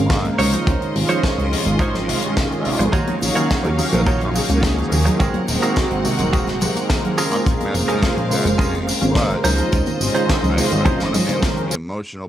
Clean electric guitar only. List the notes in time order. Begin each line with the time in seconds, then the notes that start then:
0.39 D#4 F4 C5 C#5
1.09 D#4 F4 C5 C#5
1.80 D#4 F4 C5 C#5
2.08 muted clean electric guitar stroke
2.79 muted clean electric guitar stroke
2.92 D#4 F4 F#4 C#5
3.35 D#4 F4 F#4 C#5
4.07 D#4 F4 F#4 C#5
4.35 muted clean electric guitar stroke
5.05 muted clean electric guitar stroke
5.20 C4 F#4 G#4 A#4
5.62 C4 F#4 G#4 A#4
6.33 C4 F#4 G#4 A#4
6.61 muted clean electric guitar stroke
7.18 C#4 F4 G#4 A#4
7.88 C#4 F4 G#4 A#4
8.58 C#4 F4 G#4 A#4
8.87 muted clean electric guitar stroke
9.44 C#4 D#4 F4 C5
10.14 C#4 D#4 F4 C5
10.85 C#4 D#4 F4 C5
11.14 muted clean electric guitar stroke